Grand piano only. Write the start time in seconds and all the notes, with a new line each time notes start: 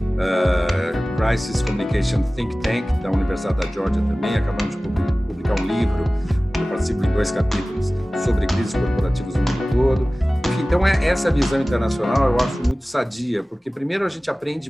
0.33 A3 C#4 F#4
0.93 B3 D4 F#4
1.54 B3 D4 F#4
1.79 B3 D4 E4
2.40 B5
2.64 B3 D4 F#4 G#5
2.89 F#5
3.13 G#3 C#4 F4
4.23 G#3 C#4 F4
4.96 G#3 C#4 F4
5.45 G#3 E4 F#4
5.69 G#3 E4 G#4
6.54 G#3 E4 F#4
7.03 A3 C#4 F#4
8.13 A3 C#4 F#4
8.74 B3 D4 F#4
9.35 B3 D4 F#4
9.60 B3 D4 F#4
10.21 E5
10.29 F#5
10.45 B3 D4 F#4 A5
10.70 B5
10.94 G#3 C#4 F4
12.04 G#3 C#4 F4